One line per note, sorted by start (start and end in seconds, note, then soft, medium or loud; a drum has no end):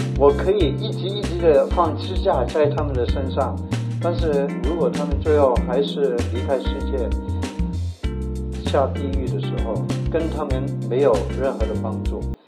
0.00 0.15 C3 medium
0.00 0.23 G3 medium
0.00 0.24 A#3 medium
0.00 0.24 D4 medium
0.00 0.24 F4 medium
0.00 0.23 A4 medium
0.15 0.29 C2 medium
0.15 kick medium
0.28 0.45 C2 medium
0.28 0.57 G3 medium
0.28 0.58 A#3 medium
0.28 0.57 D4 medium
0.28 0.57 F4 medium
0.28 0.58 C5 medium
0.28 open hi-hat medium
0.46 closed hi-hat soft
0.60 1.16 C3 medium
0.60 1.31 G3 medium
0.60 1.30 A#3 medium
0.60 1.30 D4 medium
0.60 1.30 F4 medium
0.60 1.30 A4 medium
0.60 kick loud
0.60 closed hi-hat medium
0.78 closed hi-hat soft
0.92 closed hi-hat medium
1.09 closed hi-hat soft
1.23 1.51 C2 medium
1.23 snare loud
1.23 closed hi-hat medium
1.39 1.67 G3 medium
1.39 1.67 A#3 medium
1.39 1.67 D4 medium
1.39 1.67 F4 medium
1.39 1.67 A4 medium
1.39 closed hi-hat soft
1.54 open hi-hat medium
1.71 2.79 G3 medium
1.71 2.79 A#3 medium
1.71 2.79 D4 medium
1.71 2.80 F4 medium
1.71 2.79 A#4 medium
1.71 kick medium
1.71 snare soft
1.85 2.13 G2 medium
1.85 closed hi-hat medium
2.02 snare soft
2.02 closed hi-hat soft
2.16 kick medium
2.16 closed hi-hat medium
2.33 2.46 C2 medium
2.33 closed hi-hat soft
2.48 snare medium
2.64 2.77 C3 medium
2.78 2.93 C2 medium
2.78 mid tom medium
2.95 floor tom medium
3.08 3.64 F2 medium
3.08 3.92 G3 medium
3.08 3.92 C4 medium
3.08 3.92 D4 medium
3.08 3.92 D#4 medium
3.08 3.92 A#4 medium
3.08 kick loud
3.08 closed hi-hat medium
3.26 closed hi-hat soft
3.41 closed hi-hat medium
3.57 closed hi-hat soft
3.71 4.26 A#2 medium
3.71 snare loud
3.71 closed hi-hat medium
3.90 snare soft
4.01 4.44 G3 medium
4.01 4.44 C4 medium
4.01 4.44 D4 medium
4.01 4.44 D#4 medium
4.01 4.44 C5 medium
4.01 closed hi-hat medium
4.19 kick medium
4.19 snare soft
4.19 closed hi-hat soft
4.32 4.60 F3 medium
4.32 closed hi-hat medium
4.49 4.62 G3 medium
4.49 4.62 C4 medium
4.49 4.62 D4 medium
4.49 4.62 D#4 medium
4.49 4.62 F4 loud
4.49 closed hi-hat soft
4.64 5.20 G3 medium
4.64 5.20 C4 medium
4.64 5.20 D4 medium
4.64 5.20 D#4 medium
4.64 5.20 A#4 medium
4.64 kick medium
4.64 snare soft
4.64 closed hi-hat medium
4.80 4.93 F3 medium
4.80 closed hi-hat soft
4.94 5.10 F3 loud
4.94 snare loud
4.94 closed hi-hat medium
5.11 5.24 F2 medium
5.11 kick medium
5.25 5.41 F2 medium
5.25 5.54 G3 medium
5.25 5.54 C4 medium
5.25 5.54 D4 medium
5.25 5.54 D#4 medium
5.25 5.54 G4 medium
5.25 open hi-hat medium
5.42 closed hi-hat soft
5.55 6.11 F3 medium
5.55 6.25 G3 medium
5.55 6.26 C4 medium
5.55 6.26 D4 medium
5.55 6.26 D#4 medium
5.55 6.26 F4 medium
5.55 kick loud
5.55 closed hi-hat medium
5.73 closed hi-hat soft
5.88 closed hi-hat medium
6.04 closed hi-hat soft
6.18 6.46 F2 medium
6.18 snare loud
6.18 closed hi-hat medium
6.35 6.62 G3 medium
6.35 6.62 C4 medium
6.35 6.62 D4 medium
6.35 6.63 D#4 medium
6.35 6.62 A#4 medium
6.35 snare soft
6.35 closed hi-hat soft
6.49 open hi-hat medium
6.65 7.74 G3 medium
6.65 7.73 C4 medium
6.65 7.74 D4 medium
6.65 7.74 D#4 medium
6.65 7.73 A#4 loud
6.65 kick medium
6.80 7.08 C2 medium
6.80 closed hi-hat medium
6.98 closed hi-hat soft
7.12 kick medium
7.12 closed hi-hat medium
7.28 7.41 F2 medium
7.28 closed hi-hat soft
7.42 snare medium
7.42 closed hi-hat medium
7.59 7.71 F3 medium
7.59 kick medium
7.59 closed hi-hat soft
7.73 7.88 F2 medium
7.73 open hi-hat medium
8.03 8.59 C2 medium
8.03 8.86 G3 medium
8.03 8.87 A#3 medium
8.03 8.86 D4 medium
8.03 8.87 F4 medium
8.03 8.87 A4 medium
8.03 kick loud
8.03 closed hi-hat medium
8.22 closed hi-hat soft
8.35 closed hi-hat medium
8.52 snare soft
8.52 closed hi-hat soft
8.65 9.20 F2 medium
8.65 snare loud
8.65 closed hi-hat medium
8.95 9.38 G3 medium
8.95 9.38 A#3 medium
8.95 9.38 D4 medium
8.95 9.38 F4 medium
8.95 9.38 A4 medium
8.95 closed hi-hat soft
9.13 kick medium
9.13 closed hi-hat soft
9.27 9.55 C3 medium
9.27 closed hi-hat medium
9.43 9.56 G3 medium
9.43 9.56 A#3 medium
9.43 9.56 D4 medium
9.43 9.56 F4 medium
9.43 9.56 G4 loud
9.43 closed hi-hat soft
9.57 10.13 G3 medium
9.57 10.13 A#3 medium
9.57 10.13 D4 medium
9.57 10.13 F4 medium
9.57 10.13 C5 medium
9.57 kick medium
9.57 closed hi-hat medium
9.75 9.88 C3 medium
9.75 closed hi-hat soft
9.89 10.04 C3 loud
9.89 snare loud
9.89 closed hi-hat medium
10.06 10.18 C2 medium
10.06 kick medium
10.19 10.35 C2 medium
10.19 10.48 G3 medium
10.19 10.47 A#3 medium
10.19 10.47 D4 medium
10.19 10.47 F4 medium
10.19 10.48 A4 medium
10.19 open hi-hat medium
10.36 closed hi-hat soft
10.50 11.05 C3 loud
10.50 11.20 G3 medium
10.50 11.20 A#3 medium
10.50 11.20 D4 medium
10.50 11.20 F4 medium
10.50 11.20 C5 medium
10.50 kick loud
10.50 closed hi-hat medium
10.67 closed hi-hat soft
10.82 closed hi-hat medium
10.99 snare soft
10.99 closed hi-hat soft
11.13 11.40 C2 medium
11.13 snare loud
11.13 closed hi-hat medium
11.29 11.56 G3 medium
11.29 11.57 A#3 medium
11.29 11.57 D4 medium
11.29 11.56 F4 medium
11.29 11.56 A4 medium
11.29 snare soft
11.29 closed hi-hat soft
11.44 open hi-hat medium
11.61 12.34 G3 medium
11.61 12.34 A#3 medium
11.61 12.34 D4 medium
11.61 12.34 F4 medium
11.61 12.34 A#4 loud
11.61 kick medium
11.61 snare soft
11.74 12.01 G2 medium
11.74 closed hi-hat medium
11.92 closed hi-hat soft
12.05 kick medium
12.05 closed hi-hat medium
12.21 12.34 C2 medium
12.21 closed hi-hat soft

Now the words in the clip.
我可以一直一直的放支架在他们的身上。但是如果他们最后还是离开世界下地狱的时候，跟他们没有任何的帮助，